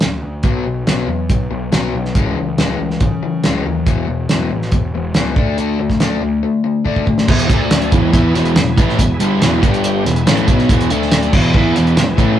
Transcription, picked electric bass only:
0.01 D2
0.23 D2
0.44 B1
0.66 B1
0.86 B1
1.07 E2
1.30 B1
1.50 B1
1.71 B1
1.94 B1
2.15 C#2
2.36 C#2
2.58 C#2
2.78 C#2
3.01 C#3
3.44 C#2
3.65 D#2
3.87 E1
4.07 E1
4.30 E1
4.51 A1
4.72 E1
4.94 E1
5.16 C#2
5.37 D2
5.59 D2
5.80 D2
6.01 D2
6.22 D2
7.29 E1
7.50 D2
7.92 E1
8.13 E2
8.35 E1
8.56 E1
8.78 A1
8.99 E1
9.19 G1
9.41 E1
9.63 G1
10.05 E1
10.27 A1
10.48 B1
10.70 E1
10.90 D2
11.33 E1
11.54 E2
11.76 E1
11.98 E1
12.18 A1

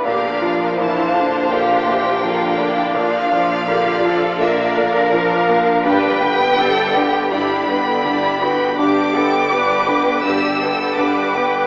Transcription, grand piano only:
0.05 A#2
0.42 F3
0.78 A#3
1.14 F3
1.51 A#2
1.86 A#3
2.23 F3
2.59 A#3
2.95 A#2
3.32 F3
3.68 A#3
4.05 F3
4.40 A#2
4.77 A#3
5.13 F3
5.49 A#3
5.85 G2
6.23 D3
6.60 B3
6.96 D3
7.33 G2
7.70 B3
8.06 D3
8.42 B3
8.79 G2
9.15 D3
9.52 B3
9.88 D3
10.25 G2
10.62 B3
10.99 D3
11.36 B3

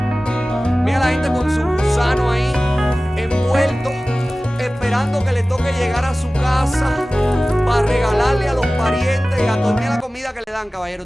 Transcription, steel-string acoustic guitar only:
Already playing: F#2
0.26 F#3 B3 D#4 F#4
0.50 D#4 F#4
0.65 B2
1.03 F#3 B3 D#4 F#4
1.25 D#4 F#4
1.40 F#2
1.78 F#3 B3 D#4 F#4
2.17 B2
2.54 F#3 B3 D#4 F#4
2.92 F#2
3.30 F#3 B3 D#4 F#4
3.53 D#4 F#4
3.69 A#3
4.07 A#3 C#4 F#4
4.29 C#4 F#4
4.44 C#4
4.82 A#3 C#4 F#4
5.05 C#4 F#4
5.20 A#3
5.58 A#3 C#4 F#4
5.81 C#4 F#4
5.96 C#4
6.34 A#3 C#4 F#4
6.58 C#4 F#4
6.72 B2
7.11 F#3 B3 D#4 F#4
7.34 D#4 F#4
7.49 F#2
7.86 F#3 B3 D#4 F#4
8.10 D#4 F#4
8.25 B2
8.62 F#3 B3 D#4 F#4
8.85 D#4 F#4
9.00 F#2
9.38 F#3 B3 D#4 F#4
9.62 D#4 F#4
9.77 A#3

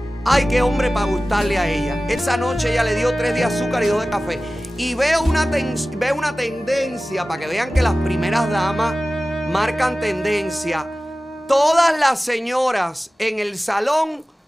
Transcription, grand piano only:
Already playing: F3 G#3 A#3 D#4 G#4
0.30 F3 G3 A#3 D4 G4
3.37 F3 G#3 A#3 D#4 G#4
5.19 D#2 D#3
5.25 D4 F4
5.31 G4
6.76 A#4
6.83 D5
6.91 F5
7.01 A#5
7.11 D6
7.21 F6
7.33 A#6
7.70 D#2 D#3
7.76 D#4 F4
7.81 G4

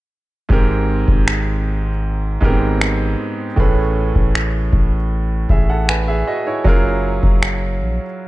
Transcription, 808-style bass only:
0.50 G#1
1.08 G#1
2.42 G#1
3.58 A1
4.16 A1
4.73 A1
5.50 A1
6.65 F#1
7.23 F#1
7.81 A#1

